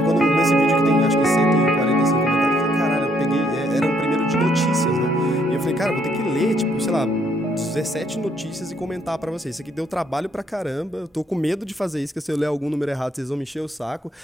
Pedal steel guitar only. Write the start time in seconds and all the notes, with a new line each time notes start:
Already playing: A4
0.21 G#4
1.24 F#4
1.68 G#4
1.78 F#4
2.27 G#4
3.82 A4
4.34 B4
5.86 A4
9.33 G#4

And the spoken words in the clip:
Quando nesse vídeo que tem acho que 145 comentários, eu falei, caralho, eu peguei. É, era um primeiro de notícias, né? E eu falei, cara, vou ter que ler, tipo, sei lá, 17 notícias e comentar para vocês. Isso aqui deu trabalho pra caramba. Eu tô com medo de fazer isso, que se eu ler algum número errado, vocês vão me encher o saco.